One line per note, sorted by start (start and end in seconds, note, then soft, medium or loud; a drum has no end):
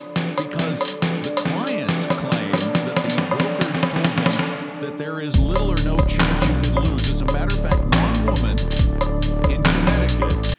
0.00 5.30 D4 medium
0.00 5.30 A4 medium
0.00 5.30 D5 medium
0.00 riser medium
0.16 snare medium
0.16 closed hi-hat medium
0.38 closed hi-hat medium
0.38 low woodblock medium
0.59 snare medium
0.59 closed hi-hat medium
0.81 closed hi-hat medium
0.81 low woodblock medium
0.85 closed hi-hat medium
0.88 closed hi-hat medium
1.02 snare medium
1.02 closed hi-hat medium
1.24 closed hi-hat medium
1.37 closed hi-hat medium
1.37 low woodblock medium
1.45 snare medium
1.67 closed hi-hat medium
1.89 snare medium
1.89 closed hi-hat medium
2.10 snare medium
2.10 closed hi-hat soft
2.10 low woodblock soft
2.32 snare medium
2.32 closed hi-hat medium
2.53 snare medium
2.53 closed hi-hat soft
2.53 low woodblock medium
2.58 closed hi-hat medium
2.61 closed hi-hat medium
2.75 snare medium
2.75 closed hi-hat medium
2.97 snare medium
2.97 closed hi-hat medium
2.97 low woodblock medium
3.10 closed hi-hat medium
3.18 snare medium
3.31 low woodblock medium
3.40 snare medium
3.40 closed hi-hat soft
3.61 snare medium
3.61 closed hi-hat medium
3.75 snare medium
3.83 snare medium
3.83 closed hi-hat soft
3.83 low woodblock medium
3.96 snare medium
4.05 snare loud
4.05 closed hi-hat medium
4.18 snare medium
4.26 snare loud
4.26 closed hi-hat soft
4.26 low woodblock medium
4.30 closed hi-hat medium
4.33 closed hi-hat medium
4.39 snare medium
5.34 6.43 D1 loud
5.34 10.54 D4 medium
5.34 10.54 A4 medium
5.34 10.54 D5 medium
5.34 kick loud
5.34 closed hi-hat medium
5.56 closed hi-hat medium
5.56 low woodblock medium
5.77 closed hi-hat medium
5.99 kick loud
5.99 closed hi-hat soft
5.99 low woodblock medium
6.20 snare loud
6.20 clap medium
6.20 closed hi-hat medium
6.42 6.65 C2 medium
6.42 snare medium
6.42 closed hi-hat medium
6.42 low woodblock medium
6.63 7.06 A1 medium
6.63 closed hi-hat medium
6.77 low woodblock medium
6.85 kick medium
6.85 closed hi-hat medium
6.98 closed hi-hat soft
6.98 closed hi-hat medium
7.04 closed hi-hat medium
7.07 7.92 D1 loud
7.07 closed hi-hat medium
7.28 closed hi-hat medium
7.28 low woodblock medium
7.50 closed hi-hat medium
7.71 kick loud
7.71 closed hi-hat soft
7.71 low woodblock medium
7.93 8.35 A1 loud
7.93 snare loud
7.93 clap loud
7.93 closed hi-hat medium
8.15 closed hi-hat medium
8.28 low woodblock medium
8.36 8.59 A1 loud
8.36 closed hi-hat medium
8.58 8.78 D1 medium
8.58 closed hi-hat medium
8.71 closed hi-hat soft
8.71 closed hi-hat medium
8.77 9.89 D1 loud
8.77 closed hi-hat medium
8.79 kick loud
8.79 closed hi-hat medium
9.01 closed hi-hat medium
9.01 low woodblock medium
9.22 closed hi-hat medium
9.44 kick loud
9.44 closed hi-hat soft
9.44 low woodblock medium
9.66 snare loud
9.66 clap medium
9.66 closed hi-hat medium
9.87 10.10 C2 loud
9.87 snare medium
9.87 closed hi-hat medium
9.87 low woodblock medium
10.09 10.51 A1 medium
10.09 closed hi-hat medium
10.22 low woodblock medium
10.30 kick medium
10.30 closed hi-hat medium
10.43 closed hi-hat soft
10.43 closed hi-hat medium
10.49 closed hi-hat medium